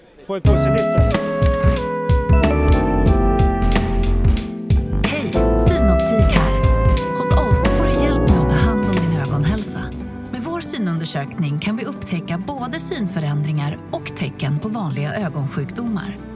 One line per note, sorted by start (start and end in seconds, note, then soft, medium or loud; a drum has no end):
0.45 0.74 C#2 medium
0.45 1.53 E3 medium
0.45 1.54 G#3 medium
0.45 1.54 B3 medium
0.45 1.54 C#4 medium
0.45 1.54 G#4 medium
0.45 1.14 E5 loud
0.45 kick medium
0.45 closed hi-hat medium
0.78 closed hi-hat medium
0.98 1.09 A1 medium
0.98 kick medium
0.98 snare soft
1.11 1.79 C#5 medium
1.11 snare loud
1.11 closed hi-hat medium
1.15 finger snap medium
1.42 1.51 B1 medium
1.42 kick medium
1.42 closed hi-hat medium
1.64 1.75 B1 medium
1.64 kick medium
1.64 snare soft
1.76 2.44 B4 medium
1.76 closed hi-hat medium
2.09 2.18 C#2 soft
2.09 kick medium
2.09 closed hi-hat medium
2.29 2.40 C#2 medium
2.29 kick medium
2.41 2.71 D2 medium
2.41 2.69 D#3 medium
2.41 2.69 A3 medium
2.41 2.70 C4 medium
2.41 2.70 D4 medium
2.41 2.70 F#4 medium
2.41 3.07 A4 medium
2.41 finger snap medium
2.41 snare loud
2.41 closed hi-hat medium
2.72 3.03 F#1 medium
2.72 3.02 D#3 medium
2.72 3.02 A3 medium
2.72 3.02 C4 medium
2.72 3.02 D4 medium
2.72 3.03 A4 medium
2.72 closed hi-hat medium
3.06 3.35 G1 medium
3.06 4.14 F3 medium
3.06 4.14 A3 medium
3.06 3.14 A#3 soft
3.06 4.15 E4 medium
3.06 4.15 G4 medium
3.06 4.34 G4 medium
3.06 kick medium
3.06 closed hi-hat medium
3.13 4.18 B3 medium
3.39 kick medium
3.39 closed hi-hat medium
3.62 4.00 E1 medium
3.62 snare soft
3.71 snare loud
3.71 closed hi-hat medium
3.76 finger snap medium
4.03 4.34 F1 loud
4.03 closed hi-hat medium
4.24 kick medium
4.24 snare soft
4.37 closed hi-hat medium
4.70 4.79 G1 soft
4.70 kick medium
4.70 closed hi-hat medium
4.92 5.01 G1 medium
5.04 finger snap medium
5.04 snare medium
5.04 closed hi-hat medium
5.33 5.64 A1 medium
5.33 5.62 F3 medium
5.33 5.63 A3 medium
5.33 5.63 B3 medium
5.33 5.63 E4 medium
5.33 5.63 A4 medium
5.33 closed hi-hat medium
5.66 5.96 C2 medium
5.66 6.75 E3 medium
5.66 6.75 G3 medium
5.66 5.76 F#4 medium
5.66 6.34 E5 loud
5.66 kick medium
5.66 closed hi-hat medium
5.75 6.79 G4 medium
5.99 closed hi-hat medium
6.19 6.59 G1 medium
6.19 kick medium
6.19 snare soft
6.32 6.99 C5 medium
6.32 snare loud
6.32 closed hi-hat medium
6.37 finger snap medium
6.63 6.93 A1 loud
6.63 kick medium
6.63 closed hi-hat medium
6.85 kick medium
6.85 snare soft
6.97 7.65 B4 medium
6.97 closed hi-hat medium
7.31 7.40 B1 medium
7.31 kick medium
7.31 closed hi-hat medium
7.51 7.66 B1 medium
7.51 kick medium
7.62 7.92 F#1 loud
7.62 7.91 E3 medium
7.62 7.91 A#3 medium
7.62 7.91 C#4 medium
7.62 7.91 D4 medium
7.62 7.92 F#4 medium
7.62 8.28 C#5 loud
7.62 finger snap medium
7.62 snare loud
7.62 closed hi-hat medium
7.94 8.25 A#1 medium
7.94 8.23 E3 medium
7.94 8.23 A#3 medium
7.94 8.24 C#4 medium
7.94 8.24 D4 medium
7.94 8.24 G#4 medium
7.94 closed hi-hat medium
8.27 8.57 B1 loud
8.27 9.35 D3 medium
8.27 9.36 A3 medium
8.27 9.36 B3 medium
8.27 9.36 C#4 medium
8.27 9.37 F#4 medium
8.27 9.55 B4 medium
8.27 kick medium
8.27 closed hi-hat medium
8.60 kick medium
8.60 closed hi-hat medium
8.83 9.21 G#1 medium
8.83 snare soft
8.93 snare loud
8.93 closed hi-hat medium
8.98 finger snap medium
9.25 9.55 A1 loud
9.25 closed hi-hat medium
9.46 kick medium
9.46 snare soft
9.58 closed hi-hat medium
9.82 9.91 B1 medium
9.92 10.11 C#2 medium
9.92 closed hi-hat medium
10.14 10.23 D2 medium
10.26 10.43 B1 medium
10.26 closed hi-hat medium
10.44 10.56 E4 medium
10.44 10.56 C#5 medium
10.44 snare medium
10.44 closed hi-hat soft
10.55 10.86 A1 medium
10.55 10.76 C#4 medium
10.55 10.76 A4 medium
10.55 closed hi-hat medium
10.59 snare medium
10.77 11.08 A3 medium
10.77 11.08 F#4 medium
10.77 snare medium
10.77 closed hi-hat soft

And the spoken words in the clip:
På ett positivt sätt. Hej, Synoptik här. Hos oss får du hjälp med att ta hand om din ögonhälsa. Med vår synundersökning kan vi upptäcka både synförändringar och tecken på vanliga ögonsjukdomar.